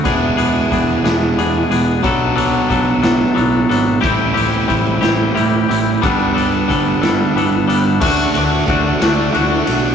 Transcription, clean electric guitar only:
\new Staff \with { instrumentName = "Clean electric guitar" } { \time 6/8 \key d \mixolydian \tempo 4. = 60 <b d' gis'>8 <b d' gis'>8 <b d' gis'>8 <b d' gis'>8 <b d' gis'>8 <b d' gis'>8 | <fis b d' a'>8 <fis b d' a'>8 <fis b d' a'>8 <fis b d' a'>8 <fis b d' a'>8 <fis b d' a'>8 | <g c' e' g'>8 <g c' e' g'>8 <g c' e' g'>8 <g c' e' g'>8 <g c' e' g'>8 <g c' e' g'>8 | <g b d' a'>8 <g b d' a'>8 <g b d' a'>8 <g b d' a'>8 <g b d' a'>8 <g b d' a'>8 |
<a d' fis'>8 <d' fis'>8 <a d' fis'>8 <a d' fis'>8 <a d' fis'>4 | }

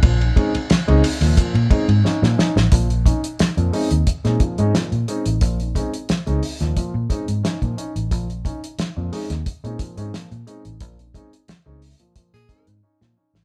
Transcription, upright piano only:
\new Staff \with { instrumentName = "Upright piano" } { \time 4/4 \key bes \minor \tempo 4 = 89 <bes, f>16 <des' ees'>16 <aes c' des' ees'>16 r8 <aes c' des' ees'>16 r16 <bes, f>16 <bes, f>16 r16 <aes c' des' ees'>16 <des' ees'>16 <des' ees'>16 <bes, f>16 <des' ees'>16 r16 | <bes, f>16 r16 <des' ees'>16 r16 <des' ees'>16 <bes, f>16 <aes c' des' ees'>16 r8 <aes c' des' ees'>16 <bes, f>16 <aes c' des' ees'>16 <bes, f>16 r16 <aes c' des' ees'>16 r16 | <bes, f>16 <des' ees'>16 <aes c' des' ees'>16 r8 <aes c' des' ees'>16 r16 <bes, f>16 <bes, f>16 r16 <aes c' des' ees'>16 <des' ees'>16 <des' ees'>16 <bes, f>16 <des' ees'>16 r16 | <bes, f>16 r16 <des' ees'>16 r16 <des' ees'>16 <bes, f>16 <aes c' des' ees'>16 r8 <aes c' des' ees'>16 <bes, f>16 <aes c' des' ees'>16 <bes, f>16 r16 <aes c' des' ees'>16 <des' ees'>16 |
<bes, f>16 <des' ees'>16 <aes c' des' ees'>16 r8 <aes c' des' ees'>16 r16 <bes, f>16 <bes, f>16 r16 <aes c' des' ees'>16 <des' ees'>16 <des' ees'>16 <bes, f>16 <des' ees'>16 r16 | }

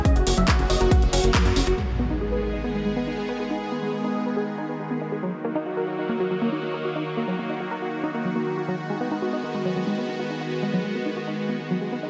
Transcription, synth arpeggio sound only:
\new Staff \with { instrumentName = "Synth arpeggio sound" } { \time 4/4 \key gis \minor \tempo 4 = 139 cis'16 r16 ais16 fis16 ais16 cis'16 fis'16 ais'16 fis'16 r16 cis'16 ais16 fis16 ais16 cis'16 fis'16 | gis16 r16 b16 dis'16 gis'16 b'16 gis'16 dis'16 b16 gis16 gis16 b16 dis'16 gis'16 b'16 gis'16 | dis'16 r16 b16 gis16 b16 dis'16 gis'16 b'16 gis'16 r16 dis'16 b16 gis16 b16 dis'16 gis'16 | fis16 r16 ais16 dis'16 fis'16 ais'16 fis'16 dis'16 ais16 fis16 fis16 ais16 dis'16 fis'16 ais'16 fis'16 |
dis'16 r16 ais16 fis16 ais16 dis'16 fis'16 ais'16 fis'16 r16 dis'16 ais16 fis16 ais16 dis'16 fis'16 | fis16 r16 gis16 b16 dis'16 fis'16 dis'16 b16 gis16 fis16 fis16 gis16 b16 dis'16 fis'16 dis'16 | b16 r16 gis16 fis16 gis16 b16 dis'16 fis'16 dis'16 r16 b16 gis16 fis16 gis16 b16 dis'16 | }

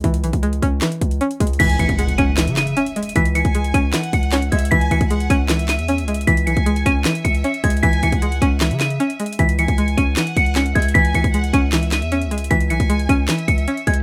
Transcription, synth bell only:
\new Staff \with { instrumentName = "Synth bell" } { \time 4/4 \key cis \minor \tempo 4 = 154 r1 | b'''8 cis''''4 dis''''4 dis''''4. | b'''8 cis''''4 dis''''4 cis''''4 gis'''8 | b'''8 cis''''4 dis''''4 dis''''4. |
b'''8 cis''''4 dis''''4 cis''''4 gis'''8 | b'''8 cis''''4 dis''''4 dis''''4. | b'''8 cis''''4 dis''''4 cis''''4 gis'''8 | b'''8 cis''''4 dis''''4 dis''''4. |
b'''8 cis''''4 dis''''4 cis''''4 gis'''8 | }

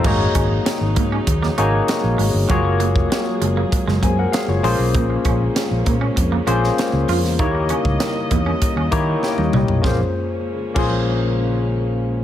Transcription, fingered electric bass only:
\new Staff \with { instrumentName = "Fingered electric bass" } { \clef bass \time 4/4 \key bes \minor \tempo 4 = 98 aes,,8 aes,,8 r16 aes,,16 aes,8 ees,8 aes,,8 r16 bes,,16 aes,,16 g,,16 | ges,,8. f,,16 r8 ges,,8 r16 ges,,16 ges,8 r16 ges,,16 bes,,16 ces,16 | bes,,8 bes,,8 r16 bes,,16 bes,8 f,8 bes,,8 r16 des,16 f,16 e,16 | ees,8. des,16 r8 fes,8 r16 ees,16 ees8 r16 ees,16 c,16 ces,16 |
bes,,16 r4 r16 bes,,2~ bes,,8 | }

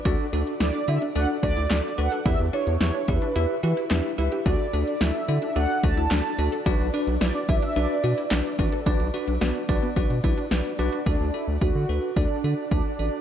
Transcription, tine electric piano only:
\new Staff \with { instrumentName = "Tine electric piano" } { \time 4/4 \key d \major \tempo 4 = 109 <d' fis' a' d''>8 <d' fis' a' d''>8 <d' fis' a' d''>8 <d' fis' a' d''>8 <d' fis' a' d''>8 <d' fis' a' d''>8 <d' fis' a' d''>8 <d' fis' a' b'>8 | <e' g' b' e''>8 <e' g' b' e''>8 <e' g' b' e''>8 <e' g' b' e''>8 <e' g' b' e''>8 <e' g' b' e''>8 <e' g' b' e''>8 <e' g' b' e''>8 | <d' fis' a' d''>8 <d' fis' a' d''>8 <d' fis' a' d''>8 <d' fis' a' d''>8 <d' fis' a' d''>8 <d' fis' a' d''>8 <d' fis' a' d''>8 <d' fis' a' d''>8 | <d' fis' b' d''>8 <d' fis' b' d''>8 <d' fis' b' d''>8 <d' fis' b' d''>8 <d' fis' b' e''>8 <d' fis' b' d''>8 <d' fis' b' d''>8 <d' fis' b' d''>8 |
<d' fis' b' d''>8 <d' fis' b' d''>8 <d' fis' b' d''>8 <d' fis' b' d''>8 <d' fis' b' d''>8 <d' fis' b' d''>8 <d' fis' b' d''>8 <d' fis' b' d''>8 | <d' fis' a' d''>8 <d' fis' a' d''>8 <d' fis' a' d''>8 <d' fis' a' b'>8 <d' fis' a' d''>8 <d' fis' a' d''>8 <d' fis' a' d''>8 <d' fis' a' d''>8 | }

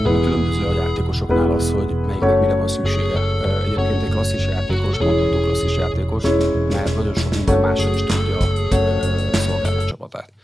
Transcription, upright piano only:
<<
  \new Staff \with { instrumentName = "Upright piano" } { \time 4/4 \key fis \minor \tempo 4 = 97 <gis b e' b'>4.~ <gis b e' b'>16 r16 <gis b e' b'>4. <a cis' fis' cis''>8~ | <a cis' fis' cis''>4~ <a cis' fis' cis''>16 r8. <a cis' fis' cis''>4.~ <a cis' fis' cis''>16 r16 | <gis cis' e' cis''>4.~ <gis cis' e' cis''>16 r16 <gis cis' e' cis''>4.~ <gis cis' e' cis''>16 r16 | <a cis' fis' cis''>4.~ <a cis' fis' cis''>16 r16 <a cis' fis' cis''>4.~ <a cis' fis' cis''>16 r16 | }
  \new Staff \with { instrumentName = "Upright piano" } { \clef bass \time 4/4 \key fis \minor e4. r2 r8 | r1 | e4. r2 r8 | r1 | }
>>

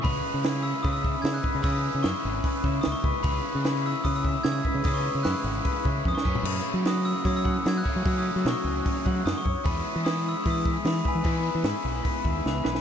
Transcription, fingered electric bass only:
\new Staff \with { instrumentName = "Fingered electric bass" } { \clef bass \time 4/4 \key cis \minor \tempo 4 = 150 cis,8 r16 cis4~ cis16 cis4 cis8 r16 cis16 | cis8. cis16 fis,16 r16 gis,,8 r8 cis8 cis,16 r16 cis,16 r16 | cis,8 r16 cis4~ cis16 cis4 cis8 r16 cis16 | cis8. cis16 fis,16 r16 gis,,8 r8 cis8 f,16 r16 fis,16 r16 |
fis,8 r16 fis4~ fis16 fis4 fis8 r16 fis16 | fis8. fis16 b,16 r16 cis,8 r8 fis8 fis,16 r16 fis,16 r16 | e,8 r16 e4~ e16 e4 e8 r16 e16 | e8. e16 gis,16 r16 b,,8 r8 dis,8 cis,8 b,,8 | }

